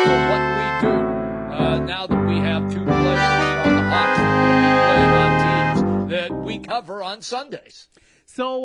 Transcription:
<<
  \new Staff \with { instrumentName = "Bandoneon" } { \time 4/4 \key c \minor \tempo 4 = 116 << { fis''8 r2. r8 | r4. d''8 g''8 ees''8 d''8 c''8~ | c''2. r4 | r1 | } \\ { <a' c''>4. r2 r8 | r2 <b' d''>4. <ees' aes'>8~ | <ees' aes'>2. r4 | r1 | } >> }
  \new Staff \with { instrumentName = "Violin section" } { \time 4/4 \key c \minor fis'8 r2. r8 | r4. d'8 g'8 ees'8 d'8 c'8~ | c'2. r4 | r1 | }
  \new Staff \with { instrumentName = "Grand piano" } { \clef bass \time 4/4 \key c \minor <d, d a c' fis'>4. <a,, a, d a c' fis'>4. <d, d a c' fis'>8 r8 | <g,, g, d g b g'>4. <d, d g b g'>4. <g,, g, d g b g'>8 r8 | <aes,, aes, ees aes c' aes'>4. <ees,, ees, ees aes c' aes'>4. <g,, g, d g b f'>8 r8 | <c, g c' ees'>8 r2. r8 | }
>>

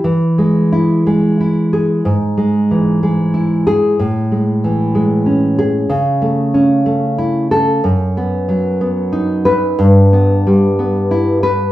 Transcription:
\new Staff \with { instrumentName = "Nylon-string guitar" } { \time 3/4 \key e \major \tempo 4 = 92 << { r2 r8 gis'8 | r2 r8 gis'8 | r2 r8 gis'8 | r2 r8 a'8 |
\key e \minor r2 r8 b'8 | r2 r8 b'8 | } \\ { e8 gis8 e'8 gis8 e'4 | gis,8 gis8 e8 gis8 e'4 | a,8 gis8 e8 gis8 cis'4 | cis8 a8 cis'8 a8 e'4 |
fis,8 b8 fis8 b8 dis'4 | g,8 b8 g8 b8 e'4 | } >> }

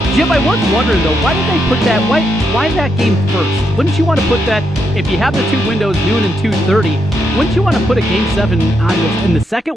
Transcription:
<<
  \new Staff \with { instrumentName = "Distorted electric guitar" } { \clef bass \time 4/4 \key g \major \tempo 4 = 102 <c g c'>8 <a, e a>8 <d a d'>8 <d, a, d>8 <f, c f>4 <a, e a>4 | <g, d g>8 <g, d>8 <g, d>8 <g, d g>8 <g, d>8 <g, d>8 <g, d g>8 <g, d>8 | <g, d>8 <g, d>8 <g, d g>8 <g, d>8 <g, d g>8 <g, d>8 <g, d>8 <g, d>8 | <d, a, d>8 <d, a,>8 <d, a,>8 <d, a, d>8 <d, a,>8 <d, a,>8 <d, a, d>8 <d, a,>8 | }
  \new Staff \with { instrumentName = "Overdriven electric guitar" } { \clef bass \time 4/4 \key g \major <c g c'>8 <a, e a>8 <d a d'>8 <d, a, d>8 <f, c f>4 <a, e a>4 | <g, d g>8 <g, d>8 <g, d>8 <g, d g>8 <g, d>8 <g, d>8 <g, d g>8 <g, d>8 | <g, d>8 <g, d>8 <g, d g>8 <g, d>8 <g, d g>8 <g, d>8 <g, d>8 <g, d>8 | <d, a, d>8 <d, a,>8 <d, a,>8 <d, a, d>8 <d, a,>8 <d, a,>8 <d, a, d>8 <d, a,>8 | }
  \new Staff \with { instrumentName = "Picked electric bass" } { \clef bass \time 4/4 \key g \major c,8 a,,8 d,8 d,,8 f,,4 a,,4 | g,,8 g,,8 g,,8 g,,8 g,,4 d,8 g,,8 | g,,8 e,8 g,,8 g,,8 g,,8 g,,8 g,,8 g,,8 | d,,8 d,,8 d,,8 d,,8 d,,4 a,,8 d,,8 | }
  \new DrumStaff \with { instrumentName = "Drums" } \drummode { \time 4/4 <hho bd>8 bd8 <hho sn>8 bd8 <hho bd>4 <hho sn>4 | <bd cymr>8 <bd cymr>8 <cymr sn>8 cymr8 <bd cymr>8 cymr8 <cymr sn>8 cymr8 | <bd cymr>8 <bd cymr>8 <cymr sn>8 cymr8 <bd cymr>8 cymr8 <cymr sn>8 cymr8 | <bd cymr>8 <bd cymr>8 <cymr sn>8 cymr8 <bd cymr>8 cymr8 <cymr sn>8 cymr8 | }
>>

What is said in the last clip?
Jim, I was wondering though, why did they put that? Why why that game first? Wouldn't you want to put that if you have the two windows, noon and two thirty? Wouldn't you want to put a game seven on this in the second